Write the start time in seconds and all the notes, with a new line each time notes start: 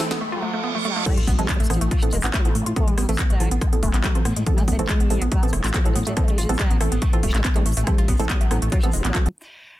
Already playing: A4 E5 B5, riser
0.00 E3 C4 A4
0.11 B3, snare, closed hi-hat
0.21 A3, reverse cymbal
0.32 F4
0.42 A3
0.54 A3
0.64 B3
0.75 A3
0.85 A3
0.96 A3
1.06 E3 A3 C4 A4, kick, cross-stick, closed hi-hat, crash, impact
1.17 A1 F4, closed hi-hat
1.27 A1 B3, kick, open hi-hat
1.39 A1 E3 G#3 C4 A4, closed hi-hat
1.49 B3, kick, clap, closed hi-hat
1.60 A1 A3, closed hi-hat
1.70 A1 E3 B3 C4 A4, cross-stick, open hi-hat
1.81 A1 A3, closed hi-hat
1.91 F4, kick, closed hi-hat
2.02 A1 E3 B3 C4 A4, closed hi-hat
2.12 E1 G#3, open hi-hat
2.24 A1 B3, clap, closed hi-hat
2.34 A3, kick, cross-stick, clap, closed hi-hat
2.45 A1 E3 B3 C4 A4, closed hi-hat
2.55 A2 A3, open hi-hat
2.66 A2 F4, closed hi-hat
2.76 E3 B3 C4 A4, kick, closed hi-hat
2.87 A1 G#3, closed hi-hat
2.98 A1 B3, cross-stick, open hi-hat
3.09 A1 E3 A3 C4 A4, closed hi-hat
3.19 B3, kick, clap, closed hi-hat
3.30 A1 A3, closed hi-hat
3.40 A1 E3 C4 F4 A4, open hi-hat
3.51 A1 B3, closed hi-hat
3.61 G#3, kick, cross-stick, closed hi-hat
3.73 A1 E3 B3 C4 A4, closed hi-hat
3.83 E1 A3, kick, open hi-hat
3.94 A1 B3, clap, closed hi-hat
4.04 A3, kick, clap, closed hi-hat
4.15 A1 E3 C4 F4 A4, closed hi-hat
4.25 A2 B3, cross-stick, open hi-hat
4.36 A2 G#3, closed hi-hat
4.46 E3 B3 C4 A4, kick, closed hi-hat
4.58 A1 A3, closed hi-hat
4.68 A1 B3, kick, open hi-hat
4.79 A1 E3 A3 C4 A4, closed hi-hat
4.89 F4, kick, cross-stick, clap, closed hi-hat
5.00 A1 B3, closed hi-hat
5.10 A1 E3 G#3 C4 A4, open hi-hat
5.22 A1 B3, closed hi-hat
5.32 A3, kick, closed hi-hat
5.43 A1 E3 B3 C4 A4, closed hi-hat
5.53 E1 A3, cross-stick, open hi-hat
5.64 A1 F4, clap, closed hi-hat
5.74 B3, kick, clap, closed hi-hat
5.85 A1 E3 G#3 C4 A4, closed hi-hat
5.95 A2 B3, open hi-hat
6.07 A2 A3, closed hi-hat
6.17 E3 B3 C4 A4, kick, cross-stick, closed hi-hat
6.28 A1 A3, closed hi-hat
6.38 A1 F4, open hi-hat
6.49 A1 E3 B3 C4 A4, closed hi-hat
6.59 G#3, kick, clap, closed hi-hat
6.70 A1 B3, closed hi-hat
6.81 A1 E3 A3 C4 A4, cross-stick, open hi-hat
6.92 A1 B3, closed hi-hat
7.02 A3, kick, closed hi-hat
7.13 A1 E3 C4 F4 A4, closed hi-hat
7.23 E1 A3, kick, open hi-hat
7.34 A1 A3, clap, closed hi-hat
7.44 B3, kick, cross-stick, clap, closed hi-hat
7.56 A1 E3 A3 C4 A4, closed hi-hat
7.66 A1 A3, open hi-hat
7.77 A1 A3, closed hi-hat
7.87 E3 A3 C4 A4, kick, cross-stick, closed hi-hat
7.98 A1 F4, closed hi-hat
8.08 A1 B3, kick, open hi-hat
8.20 A1 E3 G#3 C4 A4, closed hi-hat
8.30 B3, kick, clap, closed hi-hat
8.41 A1 A3, closed hi-hat
8.51 A1 E3 B3 C4 A4, cross-stick, open hi-hat
8.62 A1 A3, closed hi-hat
8.72 F4, kick, closed hi-hat
8.83 A1 E3 B3 C4 A4, closed hi-hat
8.93 E1 G#3, open hi-hat
9.05 A1 B3, clap, closed hi-hat
9.15 A3, kick, cross-stick, clap, closed hi-hat